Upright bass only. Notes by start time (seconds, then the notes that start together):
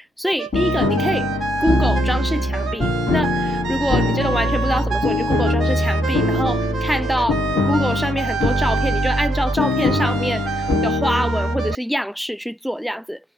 0.53 C2
0.81 G1
1.67 C2
2.80 A#1
3.08 F1
3.91 A#1
5.03 G#1
5.31 D#2
6.15 A1
7.29 G1
7.57 G1
8.43 G1
9.57 C2
9.87 G1
10.71 D#2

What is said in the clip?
所以第一个，你可以 Google 装饰墙壁。那 如果你真的完全不知道怎么做，你就 Google 装饰墙壁，然后看到 Google 上面很多照片，你就按照照片上面 的花纹或者是样式去做这样子。